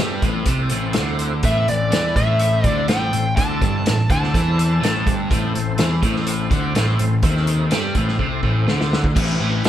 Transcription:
Already playing: tonewheel organ C4 A4 C5 E5
0.00 fingered electric bass G2, overdriven electric guitar G3
0.22 fingered electric bass A1, overdriven electric guitar A2, tonewheel organ C4 E4 A4 B4, kick, closed hi-hat
0.46 fingered electric bass C2, overdriven electric guitar C3, kick, closed hi-hat
0.58 tonewheel organ C4 E4 A4 C5
0.69 fingered electric bass A1, overdriven electric guitar A2, closed hi-hat
0.93 overdriven electric guitar D3, snare, closed hi-hat
0.97 fingered electric bass D2
1.19 closed hi-hat
1.43 fingered electric bass A1, overdriven electric guitar A2, tonewheel organ C4 E4 A4 B4, lead electric guitar E5, kick, closed hi-hat
1.68 fingered electric bass A1, overdriven electric guitar A2, lead electric guitar D5, closed hi-hat
1.91 fingered electric bass E2, overdriven electric guitar E3, snare, closed hi-hat
2.16 fingered electric bass A1, overdriven electric guitar A2, tonewheel organ C4 E4 A4 C5, lead electric guitar E5, kick, closed hi-hat
2.39 closed hi-hat
2.51 tonewheel organ C4 E4 A4 C5
2.64 fingered electric bass D2, overdriven electric guitar D3, lead electric guitar D5, kick, closed hi-hat
2.88 fingered electric bass A1, overdriven electric guitar A2, lead electric guitar G5, snare, closed hi-hat
3.13 fingered electric bass A1, overdriven electric guitar A2, closed hi-hat
3.36 fingered electric bass D2, overdriven electric guitar D3, tonewheel organ C4 E4 A4 D5, lead electric guitar A5, kick, closed hi-hat
3.61 fingered electric bass G1, overdriven electric guitar G2, kick, closed hi-hat
3.86 fingered electric bass A1, overdriven electric guitar A2, snare, closed hi-hat
4.10 fingered electric bass D2, overdriven electric guitar D3, tonewheel organ C4 E4 A4 C5, lead electric guitar A5, kick, closed hi-hat
4.23 snare
4.34 fingered electric bass E2, overdriven electric guitar E3, kick, closed hi-hat
4.46 tonewheel organ C4 E4 A4 C5
4.59 closed hi-hat
4.81 fingered electric bass A1, overdriven electric guitar A2, snare, closed hi-hat
5.05 fingered electric bass G1, overdriven electric guitar G2, kick, closed hi-hat
5.31 fingered electric bass A1, overdriven electric guitar A2, tonewheel organ C4 E4 A4 C5, kick, closed hi-hat
5.55 fingered electric bass A1, overdriven electric guitar A2, closed hi-hat
5.78 fingered electric bass E2, overdriven electric guitar E3, snare, closed hi-hat
6.02 fingered electric bass A1, overdriven electric guitar A2, tonewheel organ C4 E4 A4 C5, kick, closed hi-hat
6.16 snare
6.27 closed hi-hat
6.39 tonewheel organ C4 E4 A4 C5
6.50 fingered electric bass D2, overdriven electric guitar D3, kick, closed hi-hat
6.75 fingered electric bass A1, overdriven electric guitar A2, snare, closed hi-hat
6.99 fingered electric bass A1, overdriven electric guitar A2, closed hi-hat
7.22 fingered electric bass D#2, overdriven electric guitar D#3, tonewheel organ C4 A4 C5 E5, kick, closed hi-hat
7.37 snare
7.47 closed hi-hat
7.71 fingered electric bass G2, overdriven electric guitar G3, snare, closed hi-hat
7.95 fingered electric bass A1, overdriven electric guitar A2, tonewheel organ C4 E4 A4 C5, kick, closed hi-hat
8.08 snare
8.19 fingered electric bass C2, overdriven electric guitar C3, kick
8.31 tonewheel organ C4 E4 A4 C5
8.43 fingered electric bass A1, overdriven electric guitar A2, kick
8.67 fingered electric bass D2, overdriven electric guitar D3, snare
8.81 snare
8.93 snare
9.04 kick
9.15 fingered electric bass A1, overdriven electric guitar A2 E3, tonewheel organ C4 E4 G4 B4, kick, crash
9.39 fingered electric bass A1, overdriven electric guitar A2 E3
9.64 overdriven electric guitar A2 F#3, snare, open hi-hat

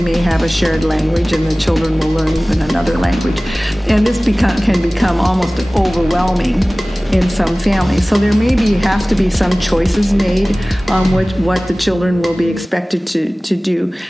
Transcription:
Already playing: detuned saw bass D#1
0.14 detuned saw bass D#1, snare, open hi-hat, ride, tambourine
0.31 detuned saw bass G#1, kick, closed hi-hat, crash, ride
0.40 snare
0.48 closed hi-hat, ride, tambourine
0.65 snare, closed hi-hat, ride, tambourine
0.74 snare, tambourine
0.82 wobble bass G#1, closed hi-hat, ride, tambourine
0.91 snare, closed hi-hat, tambourine
0.99 closed hi-hat, ride
1.16 kick, snare, closed hi-hat, ride, tambourine
1.25 snare, closed hi-hat
1.33 wobble bass G#1, snare, closed hi-hat, ride
1.41 snare
1.50 open hi-hat, ride, tambourine
1.59 snare
1.67 kick, closed hi-hat, ride
1.76 snare
1.84 wobble bass G#1, closed hi-hat, ride, tambourine
2.01 snare, closed hi-hat, ride, tambourine
2.10 tambourine
2.19 closed hi-hat, ride, tambourine
2.27 snare, closed hi-hat, tambourine
2.36 detuned saw bass D#1, closed hi-hat, open hi-hat
2.52 kick, closed hi-hat, ride, tambourine
2.61 closed hi-hat
2.69 detuned saw bass D#1, snare, closed hi-hat, ride
2.87 snare, open hi-hat, ride, tambourine
2.95 zap
3.04 detuned saw bass G#1, kick, closed hi-hat, ride
3.12 snare
3.21 closed hi-hat, ride, tambourine
3.37 snare, closed hi-hat, ride, tambourine
3.46 snare, tambourine
3.55 wobble bass G#1, closed hi-hat, ride, tambourine
3.63 snare, closed hi-hat, tambourine
3.72 closed hi-hat, ride
3.89 kick, snare, closed hi-hat, ride, tambourine
3.98 snare, closed hi-hat
4.06 wobble bass G#1, snare, closed hi-hat, ride
4.14 snare
4.23 open hi-hat, ride, tambourine
4.31 snare
4.40 kick, closed hi-hat, ride
4.49 snare
4.57 wobble bass G#1, closed hi-hat, ride, tambourine
4.74 snare, closed hi-hat, ride, tambourine
4.83 tambourine
4.91 closed hi-hat, ride, tambourine
5.00 snare, closed hi-hat, tambourine
5.08 wobble bass G#1, closed hi-hat, open hi-hat
5.25 kick, closed hi-hat, ride, tambourine
5.34 closed hi-hat
5.42 wobble bass B1, snare, closed hi-hat, ride
5.60 snare, open hi-hat, ride, tambourine
5.76 detuned saw bass D#1, kick, closed hi-hat, ride
5.85 snare
5.93 closed hi-hat, ride, tambourine
6.11 snare, closed hi-hat, ride, tambourine
6.19 snare, tambourine
6.27 wobble bass D#1, closed hi-hat, ride, tambourine
6.35 snare, closed hi-hat, tambourine
6.44 closed hi-hat, ride
6.62 kick, snare, closed hi-hat, ride, tambourine
6.70 snare, closed hi-hat
6.78 wobble bass D#1, snare, closed hi-hat, ride
6.87 snare
6.96 open hi-hat, ride, tambourine
7.04 snare
7.13 kick, closed hi-hat, ride
7.21 snare
7.30 wobble bass D#1, closed hi-hat, ride, tambourine
7.47 snare, closed hi-hat, ride, tambourine
7.55 tambourine
7.64 closed hi-hat, ride, tambourine
7.72 snare, closed hi-hat, tambourine
7.81 detuned saw bass C#2, closed hi-hat, open hi-hat
7.98 kick, closed hi-hat, ride, tambourine
8.07 closed hi-hat
8.15 detuned saw bass C#2, snare, closed hi-hat, ride
8.31 snare, open hi-hat, ride, tambourine
8.49 detuned saw bass D#1, kick, closed hi-hat, ride
8.58 snare
8.66 closed hi-hat, ride, tambourine
8.83 snare, closed hi-hat, ride, tambourine
8.92 snare, tambourine
9.00 wobble bass D#1, closed hi-hat, ride, tambourine
9.09 snare, closed hi-hat, tambourine
9.17 closed hi-hat, ride
9.34 kick, snare, closed hi-hat, ride, tambourine
9.43 snare, closed hi-hat
9.51 wobble bass D#1, snare, closed hi-hat
9.60 snare, ride
9.69 open hi-hat, tambourine
9.77 ride
9.86 kick, closed hi-hat, ride
9.94 snare
10.03 wobble bass D#1, closed hi-hat, ride, tambourine
10.19 snare, closed hi-hat, ride, tambourine
10.28 snare, tambourine
10.37 closed hi-hat, ride, tambourine
10.45 snare, closed hi-hat, tambourine
10.54 detuned saw bass D#1, closed hi-hat, ride
10.62 closed hi-hat
10.71 kick, snare, closed hi-hat, ride, tambourine
10.79 closed hi-hat
10.88 snare, closed hi-hat, ride
10.96 snare, high tom
11.05 detuned saw bass D#1, snare, open hi-hat, mid tom, ride, tambourine
11.13 mid tom, ride
11.22 analog synth pad G#3 D#4 A#4, impact
11.56 snare
12.24 snare

